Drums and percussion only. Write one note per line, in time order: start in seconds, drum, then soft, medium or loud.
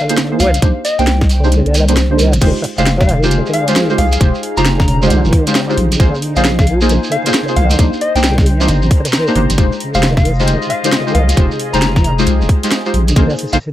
0.09 closed hi-hat medium
0.09 shekere medium
0.17 snare loud
0.17 closed hi-hat medium
0.17 shekere soft
0.40 open hi-hat loud
0.40 shekere medium
0.54 closed hi-hat medium
0.54 shekere soft
0.62 kick loud
0.62 closed hi-hat medium
0.62 shekere soft
0.85 open hi-hat loud
0.85 shekere medium
0.99 closed hi-hat soft
0.99 shekere soft
1.07 snare loud
1.07 closed hi-hat medium
1.07 shekere soft
1.21 kick loud
1.21 snare medium
1.29 open hi-hat loud
1.29 shekere medium
1.44 shekere medium
1.52 closed hi-hat medium
1.52 shekere soft
1.66 closed hi-hat soft
1.74 open hi-hat loud
1.74 shekere medium
1.88 closed hi-hat medium
1.88 shekere medium
1.97 snare loud
1.97 closed hi-hat medium
1.97 shekere soft
2.19 open hi-hat loud
2.19 shekere medium
2.33 closed hi-hat medium
2.33 shekere medium
2.41 kick loud
2.41 closed hi-hat medium
2.41 crash loud
2.41 shekere medium
2.56 shekere soft
2.64 open hi-hat loud
2.78 closed hi-hat soft
2.78 shekere medium
2.86 snare loud
2.86 closed hi-hat medium
2.86 shekere medium
3.01 kick loud
3.01 snare medium
3.01 shekere soft
3.09 open hi-hat medium
3.23 shekere medium
3.31 closed hi-hat medium
3.31 shekere medium
3.46 shekere soft
3.54 open hi-hat loud
3.68 closed hi-hat medium
3.68 shekere medium
3.76 snare loud
3.76 closed hi-hat medium
3.76 shekere medium
3.90 shekere soft
3.98 open hi-hat loud
4.12 closed hi-hat medium
4.12 shekere medium
4.20 kick loud
4.20 closed hi-hat medium
4.20 shekere medium
4.35 shekere soft
4.43 open hi-hat loud
4.57 closed hi-hat soft
4.57 shekere medium
4.65 snare loud
4.65 closed hi-hat medium
4.65 shekere medium
4.80 kick loud
4.80 snare medium
4.80 shekere soft
4.88 open hi-hat medium
5.02 shekere medium
5.10 closed hi-hat medium
5.10 shekere medium
5.25 shekere soft
5.33 kick loud
5.33 open hi-hat loud
5.47 closed hi-hat medium
5.47 shekere medium
5.55 snare loud
5.55 closed hi-hat medium
5.55 shekere medium
5.70 shekere soft
5.78 open hi-hat medium
5.92 closed hi-hat medium
5.92 shekere medium
6.00 kick loud
6.00 closed hi-hat medium
6.00 shekere medium
6.15 shekere soft
6.22 open hi-hat loud
6.36 closed hi-hat soft
6.36 shekere medium
6.45 snare loud
6.45 closed hi-hat medium
6.45 shekere medium
6.59 kick loud
6.59 snare medium
6.59 shekere soft
6.67 open hi-hat medium
6.81 shekere medium
6.89 closed hi-hat medium
6.89 shekere medium
7.03 shekere soft
7.12 open hi-hat loud
7.26 closed hi-hat medium
7.26 shekere medium
7.33 snare loud
7.33 closed hi-hat medium
7.33 shekere medium
7.48 shekere soft
7.57 open hi-hat medium
7.70 closed hi-hat medium
7.70 shekere medium
7.79 kick loud
7.79 closed hi-hat medium
7.79 shekere medium
7.93 shekere soft
8.01 open hi-hat medium
8.16 closed hi-hat soft
8.16 shekere medium
8.24 snare loud
8.24 closed hi-hat medium
8.24 shekere medium
8.38 kick loud
8.38 snare medium
8.38 shekere soft
8.46 open hi-hat medium
8.60 snare soft
8.60 shekere medium
8.68 closed hi-hat medium
8.68 shekere medium
8.82 shekere soft
8.91 kick loud
8.91 open hi-hat loud
9.05 closed hi-hat medium
9.05 shekere medium
9.13 snare loud
9.13 closed hi-hat medium
9.13 shekere medium
9.27 shekere soft
9.36 open hi-hat medium
9.50 closed hi-hat medium
9.50 shekere medium
9.58 kick loud
9.58 closed hi-hat medium
9.58 shekere medium
9.72 shekere soft
9.80 open hi-hat loud
9.94 closed hi-hat soft
9.94 shekere medium
10.03 snare loud
10.03 closed hi-hat medium
10.03 shekere medium
10.17 kick loud
10.17 snare medium
10.17 shekere soft
10.25 open hi-hat medium
10.40 shekere medium
10.47 closed hi-hat medium
10.47 shekere medium
10.62 shekere soft
10.70 open hi-hat loud
10.84 closed hi-hat medium
10.84 shekere medium
10.92 snare loud
10.92 closed hi-hat medium
10.92 shekere medium
11.07 shekere soft
11.15 open hi-hat medium
11.29 closed hi-hat medium
11.29 shekere medium
11.37 kick loud
11.37 closed hi-hat medium
11.37 shekere medium
11.51 shekere soft
11.60 open hi-hat loud
11.74 closed hi-hat soft
11.74 shekere medium
11.82 snare loud
11.82 closed hi-hat medium
11.82 shekere medium
11.96 kick loud
11.96 snare medium
11.96 shekere soft
12.04 open hi-hat medium
12.19 shekere medium
12.26 closed hi-hat medium
12.26 shekere medium
12.41 shekere soft
12.49 kick loud
12.49 open hi-hat loud
12.63 closed hi-hat medium
12.63 shekere medium
12.72 snare loud
12.72 closed hi-hat medium
12.72 shekere medium
12.86 shekere soft
12.94 open hi-hat medium
13.08 closed hi-hat medium
13.08 shekere medium
13.16 kick loud
13.16 closed hi-hat medium
13.16 shekere medium
13.30 shekere soft
13.39 open hi-hat loud
13.53 closed hi-hat soft
13.53 shekere medium